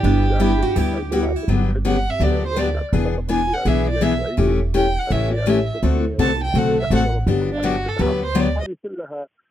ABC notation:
X:1
M:4/4
L:1/16
Q:"Swing" 1/4=166
K:G
V:1 name="Violin"
G12 z4 | z4 f2 e2 d2 c2 d2 z2 | z4 ^g2 f2 e2 d2 e2 z2 | z4 g2 f2 e2 d2 e2 z2 |
z4 a2 g2 f2 e2 f2 z2 | z2 D2 F2 A2 B2 c2 d2 _e2 |]
V:2 name="Steel-string acoustic guitar"
D4 E2 F2 G4 F2 E2 | z16 | z16 | z16 |
z16 | z16 |]
V:3 name="Steel-string acoustic guitar"
[G,B,EG]2 z2 [G,B,EG] z3 [G,B,EG]2 z2 [G,B,EG] z3 | [D,F,B,DG]2 z2 [D,F,B,DG] z3 [D,F,B,DG]2 z2 [D,F,B,DG] z3 | [E,B,D^G]2 z2 [E,B,DG] z3 [E,B,DG]2 z2 [E,B,DG] z3 | [E,A,^CG]2 z2 [E,A,CG] z3 [E,A,CG]2 z2 [E,A,CG] z3 |
[D,A,CFA]2 z2 [D,A,CFA] z3 [D,A,CFA]2 z2 [D,A,CFA] z3 | [D,F,B,DG]2 z2 [D,F,B,DG] z3 [D,F,B,DG]2 z2 [D,F,B,DG] z3 |]
V:4 name="Upright bass" clef=bass
G,,,8 D,,8 | G,,,8 D,,8 | E,,,8 B,,,8 | E,,,8 A,,,8 |
D,,4 C,,4 B,,,4 A,,,4 | G,,,8 D,,8 |]